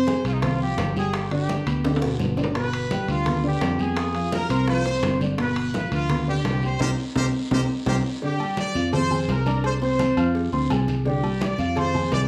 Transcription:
Already playing: F2 C5
0.07 G#3 G#4 G#5, high bongo, high conga, low timbale, short guiro
0.25 C2 F4, high timbale, short guiro
0.33 D#4
0.40 C4 F4 C5 C6, high bongo, high conga, low conga, high timbale, long guiro
0.60 F3 F4 G4 F5, high conga
0.77 G1, high bongo, low bongo, high conga, high timbale, low timbale, short guiro
0.96 G3 G4 G#4 G5, high conga, short guiro
1.14 G4, high bongo, high conga, high timbale, long guiro
1.31 D3 D4 G4 D5, high conga, high timbale
1.49 high bongo, high conga, low timbale, short guiro
1.66 D2 B3 B4 B5, high bongo, high timbale, short guiro
1.84 D3 D4 D5, high bongo, high conga, high timbale, long guiro
1.96 high timbale
2.02 B2 B3 B4, high bongo, high conga
2.19 G1, low bongo, high conga, short guiro
2.37 D3 D4 D5, low bongo, high conga, short guiro
2.44 low timbale
2.55 B2 B3 B4, high bongo, high conga, high timbale, long guiro
2.73 high conga, high timbale
2.91 G3 G4 G5, high bongo, high conga, low timbale, short guiro
3.08 D2 F4, high conga, high timbale, short guiro
3.26 B3 B4 B5, high bongo, high conga, low conga, high timbale, long guiro
3.44 D3 D4 G4 D5, high conga
3.61 F2, high bongo, low bongo, high conga, high timbale, low timbale, short guiro
3.79 B3 G#4 B4 G5, high conga, short guiro
3.97 high bongo, high conga, high timbale, long guiro
4.14 F3 F4 F5, high conga, high timbale
4.32 A#4, high bongo, high conga, low timbale, short guiro
4.49 C2 C4 C5 C6, high bongo, high timbale, short guiro
4.68 F3 F4 C5 F5, high bongo, high conga, long guiro
4.85 C3 C4 C5, high bongo, high conga, high timbale
5.03 G1, high bongo, low bongo, high conga, high timbale, low timbale, short guiro
5.21 D3 D4 D5, high bongo, high conga, short guiro
5.38 B2 B3 B4, high bongo, high timbale, long guiro
5.56 high conga, high timbale
5.73 F3 F4 F5, high bongo, high conga, low timbale, short guiro
5.92 D2 F4, high conga, high timbale, short guiro
6.09 B3 B4 B5, high bongo, high conga, low conga, high timbale, long guiro
6.27 D3 D4 G4 D5, high conga
6.45 C2, high bongo, low bongo, high conga, high timbale, low timbale, short guiro
6.62 G3 G4 C5 G5, high conga, short guiro
6.80 C2 C4 D#4 G4 A#4 C5, low bongo, high conga, high timbale, long guiro
7.15 C2 C4 D#4 G4 A#4 C5, low bongo, high conga, high timbale, long guiro
7.51 C2 C4 D#4 G4 A#4 C5, low bongo, high conga, high timbale
7.86 C2 C4 D#4 G4 A#4 C5, low bongo, high conga, high timbale, long guiro
8.22 D3 D4 G4 D5, cowbell, high conga, long guiro
8.40 G3 G4 G5, high conga, low agogo
8.57 D5, cowbell, high conga, low timbale, short guiro
8.75 F2 F3 F4 F5, cowbell, short guiro
8.93 C5, cowbell, high conga, low conga, low agogo, long guiro
9.10 G#3 G#4 G#5, high conga, low conga, low agogo
9.28 C2 A#4, cowbell, high conga, low timbale, short guiro
9.46 D4 D5 D6, cowbell, high conga, low agogo, short guiro
9.64 C5, cowbell, high conga, low agogo, long guiro
9.81 C4 C5 C6, cowbell, high conga
9.99 cowbell, high conga, low timbale, low agogo, short guiro
10.17 F2 F4 F5 F6, low agogo, short guiro
10.35 cowbell, high conga, long guiro
10.52 D2 C4 C5 C6, high conga, low agogo
10.70 C2 G#3 G#4 G#5, cowbell, high conga, low timbale, low agogo, short guiro
10.88 cowbell, high conga, short guiro
11.05 D3 D4 G4 D5, cowbell, high conga, long guiro
11.23 G3 G4 G5, high conga, low agogo
11.41 D5, cowbell, high conga, low timbale, short guiro
11.58 F2 F3 F4 F5, cowbell, high conga, short guiro
11.76 C5, cowbell, high conga, low conga, low agogo, long guiro
11.95 G#3 G#4 G#5, high conga, low conga, low agogo
12.12 C2 D5, cowbell, high conga, low timbale, short guiro

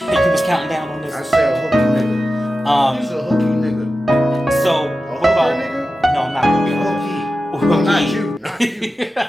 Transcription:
Already playing: F#3 A#3 E4 E5
0.08 D#5
0.16 C#5
1.33 E5
1.72 B2 A3 D#4 D#5
3.30 B2 A3 D#4
4.08 C#3 B3 E4 D#5
4.47 C#5
5.24 E5
6.04 F#5
6.43 E3 G#3 D4 G#5
7.61 E3 G#3 D4

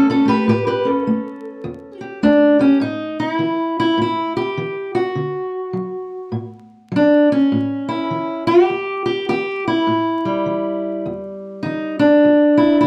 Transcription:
Already playing: A3
0.10 C#4 A4
0.25 A3 G4 B4
0.48 A2 G4 B4
0.67 G4 B4
0.85 C#4 A4
1.07 A3
1.64 E2
2.01 G4
2.23 A3 D4
2.59 C#4 G4
2.80 A2 D#4
3.20 E4
3.39 E3
3.80 E4
3.97 A2
4.02 E4
4.37 G4
4.57 E3
4.95 F#4
5.15 D3
5.73 F#3
6.32 A2
6.92 F#3
6.96 D4
7.32 C#4
7.52 A2
7.89 E4
8.11 E3
8.47 G4
8.70 E2
9.06 G4
9.29 E3 G4
9.68 E4
9.87 A2
10.25 G3
10.46 E3
11.06 E2
11.63 E3 D#4
11.99 D4
12.25 E2
12.58 E4
12.81 E4

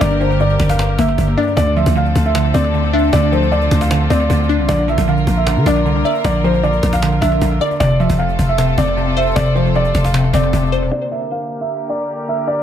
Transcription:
Already playing: D3 A#3 D4 G4 A#4
0.01 G1 G2 D5, cajon bass
0.11 cajon slap
0.20 D3 C5, cajon slap
0.31 cajon slap
0.40 G2 D5, cajon slap
0.49 cajon slap
0.60 G1, cajon bass, cajon slap
0.69 F5, cajon bass
0.79 G2, cajon slap
0.89 cajon slap
0.99 G1 A#3 E5, cajon bass
1.08 cajon slap
1.18 G1 G2, cajon bass
1.37 D4 D5, cajon slap
1.42 cajon slap
1.47 cajon slap
1.52 cajon slap
1.57 D2 D3 C4 F4 A4 D5, cajon bass
1.66 cajon slap
1.76 F3 E5, cajon slap
1.86 D2, cajon bass
1.96 D3 F5, cajon slap
2.05 cajon slap
2.15 D2, cajon bass
2.25 E5, cajon slap
2.35 D3, cajon slap
2.45 cajon slap
2.54 D2 C4 D5, cajon bass
2.64 cajon slap
2.74 D3, cajon slap
2.93 D4 E5, cajon slap
2.98 cajon slap
3.03 cajon slap
3.08 cajon slap
3.13 D2 D3 D5, cajon bass
3.22 cajon slap
3.32 F3 C5, cajon slap
3.42 cajon slap
3.52 D3 D5, cajon slap
3.61 cajon slap
3.71 D2, cajon bass, cajon slap
3.81 F5, cajon bass
3.91 D3, cajon slap
4.00 cajon slap
4.10 D2 C4 D5, cajon bass
4.20 cajon slap
4.30 D2 D3, cajon bass
4.36 cajon slap
4.43 cajon slap
4.49 D4, cajon slap
4.59 C2
4.68 A#1 D3 A#3 A#4 D5, cajon bass
4.78 cajon slap
4.88 F3 E5, cajon slap
4.98 A#1, cajon bass
5.07 D3 F5, cajon slap
5.17 cajon slap
5.27 A#1, cajon bass
5.37 E5, cajon slap
5.46 D3, cajon slap
5.56 D3, cajon slap
5.66 A#1 D4 D5, cajon bass
5.76 cajon slap
5.85 C2 D3, cajon slap
6.05 D5 E5, cajon slap
6.10 cajon slap
6.15 cajon slap
6.20 cajon slap
6.24 A#1 D3 D5, cajon bass
6.34 cajon slap
6.44 F3 C5, cajon slap
6.54 cajon slap
6.63 D3 D5, cajon slap
6.73 cajon slap
6.83 A#1, cajon bass, cajon slap
6.93 F5, cajon bass
7.02 D3, cajon slap
7.12 cajon slap
7.21 A#1 D4 E5, cajon bass
7.32 cajon slap
7.41 A#1 D3, cajon bass
7.61 D5, cajon slap
7.66 cajon slap
7.71 cajon slap
7.75 cajon slap
7.80 F1 C3 A3 F4 A4 D5, cajon bass
7.90 cajon slap
8.00 F3 E5, cajon slap
8.10 F1, cajon bass
8.18 C3 F5, cajon slap
8.29 cajon slap
8.39 F1, cajon bass
8.49 E5, cajon slap
8.58 C3, cajon slap
8.68 cajon slap
8.78 F1 C4 D5, cajon bass
8.87 cajon slap
8.97 C3, cajon slap
9.17 C5 E5, cajon slap
9.22 cajon slap
9.26 cajon slap
9.31 cajon slap
9.36 F1 C3 D5, cajon bass
9.46 cajon slap
9.55 F3 C5, cajon slap
9.66 cajon slap
9.75 C3 D5, cajon slap
9.85 cajon slap
9.95 F1, cajon bass, cajon slap
10.04 F5, cajon bass
10.14 C3, cajon slap
10.24 cajon slap
10.33 F1 C4 D5, cajon bass
10.43 cajon slap
10.53 F1 C3, cajon bass
10.60 cajon slap
10.66 cajon slap
10.72 C5, cajon slap
10.82 E1
10.92 D3 A#3 G4 A#4 D5
11.11 E5
11.31 F5
11.61 E5
11.89 D5
12.28 E5
12.47 D5

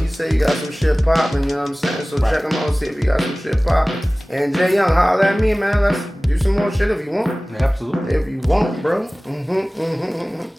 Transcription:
0.14 closed hi-hat
0.31 kick, closed hi-hat
0.48 snare, closed hi-hat
0.65 closed hi-hat
0.82 kick, closed hi-hat
0.99 kick, closed hi-hat
1.16 snare, closed hi-hat
1.32 kick, closed hi-hat
1.49 closed hi-hat
1.66 closed hi-hat
1.83 snare, closed hi-hat
2.00 closed hi-hat
2.17 kick, closed hi-hat
2.34 closed hi-hat
2.51 snare, closed hi-hat
2.68 kick, closed hi-hat
2.85 closed hi-hat
3.02 kick, closed hi-hat
3.19 snare, closed hi-hat
3.36 closed hi-hat
3.53 kick, closed hi-hat
3.70 kick, closed hi-hat
3.87 snare, closed hi-hat
4.04 kick, closed hi-hat
4.21 closed hi-hat
4.38 closed hi-hat
4.55 snare, closed hi-hat
4.71 closed hi-hat
4.88 kick, closed hi-hat
5.05 closed hi-hat
5.22 snare, closed hi-hat
5.39 kick, closed hi-hat
5.56 closed hi-hat
5.73 kick, closed hi-hat
5.90 snare, closed hi-hat
6.07 closed hi-hat
6.24 kick, closed hi-hat
6.41 kick, closed hi-hat
6.58 snare, closed hi-hat
6.75 kick, closed hi-hat
6.92 closed hi-hat
7.09 closed hi-hat
7.26 snare, closed hi-hat
7.43 closed hi-hat
7.60 kick, closed hi-hat
7.77 closed hi-hat
7.94 snare, closed hi-hat
8.10 kick, closed hi-hat
8.27 closed hi-hat
8.44 kick
8.61 snare, closed hi-hat
8.78 closed hi-hat

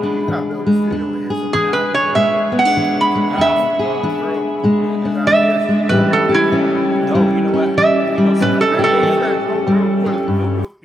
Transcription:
Already playing: B2 G#3 G#4
0.03 D4
0.28 E3
0.66 G#3
0.91 E2 D4
1.30 G#4
1.53 E3 D4 G#4
1.73 B4
1.94 C#5
2.15 B2 G#3 E5
2.52 B3
2.59 F#5
2.65 D4
2.77 E3
3.01 B5
3.16 G#3
3.38 E2 D4 E5
3.79 G#4
4.03 E3 D4
4.63 B2 G#3
5.05 D4
5.27 E3 E5
5.69 G#3
5.89 A2 E3 G3 C#4 G4 B4
6.13 A4
6.29 G4
6.34 E4
6.52 E3 C#4
7.14 E2 G3
7.54 C#4
7.77 E3 E5
8.18 G3
8.40 A2 C#4 B4
8.61 A4
8.79 G4
8.84 A4
9.03 E3 C#4
9.67 E2 G3
10.06 C#4
10.28 G2

